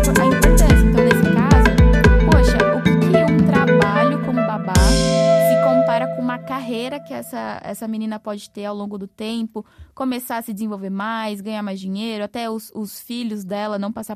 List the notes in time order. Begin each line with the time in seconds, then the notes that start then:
0.04 E3 A3 C4 G4, shaker
0.16 C5, cross-stick, low conga, shaker
0.31 B4 D5, high conga
0.42 E1 E3 A3 B3 E4 A4 B4, cross-stick, shaker
0.58 shaker
0.69 E3 A3 B3 E4 A4 B4, kick, low conga
0.97 F4 A4 B4, high conga
1.11 E3 A3 B3 G4 A4 B4, cross-stick, high conga
1.23 E4 B4, low conga
1.38 high conga
1.51 E3 A3 B3 A4 B4 D5, kick
1.65 C5 E5, cross-stick, high conga
1.78 E3 A3 B3 A4 B4, kick
1.93 B4 D5
2.04 G4 B4, kick, cross-stick, high conga
2.20 E3 A3 B3 A4
2.32 B4, kick, cross-stick, low conga
2.47 B4 D5, high conga
2.60 G4 B4 D5, cross-stick
2.85 E3 A3 B3 A4, low conga
3.02 F4 A4
3.14 F4 A4 E5, high conga
3.28 E3 A3 B3 A4, high conga
3.39 low conga
3.55 G4 B4, high conga
3.67 E3 A3 B3 A4 B4
3.82 C5 E5, cross-stick, high conga
3.95 D5
4.37 E5
4.75 E3 A3 C4 G4 C5 E5, kick, crash, high conga